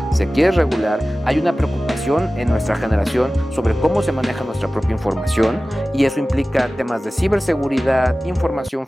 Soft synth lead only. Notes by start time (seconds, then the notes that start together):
Already playing: G#5
0.13 F5
0.74 D#5
1.31 C#5
1.60 D#5
1.91 F5
2.49 D#5
3.09 C#5
3.68 C5
5.16 D#5
5.76 C#5
6.05 C5
6.36 G#4
7.50 D#5
8.10 C#5
8.39 C5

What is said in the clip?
se quiere regular, hay una preocupación en nuestra generación sobre cómo se maneja nuestra propia información y eso implica temas de ciberseguridad, información